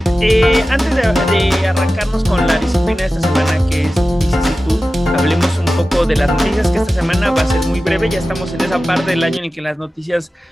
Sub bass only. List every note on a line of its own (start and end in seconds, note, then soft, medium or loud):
0.06 0.61 F1 loud
0.67 0.97 C2 medium
1.03 1.20 F1 medium
1.28 1.95 F2 medium
2.01 2.56 F1 loud
2.62 2.93 C2 medium
2.99 3.15 F1 medium
3.23 3.90 F2 medium
3.96 4.51 F1 loud
4.57 4.88 C2 medium
4.94 5.11 F1 medium
5.18 5.85 F2 medium
5.91 6.46 F1 loud
6.52 6.83 C2 medium
7.62 7.79 A1 medium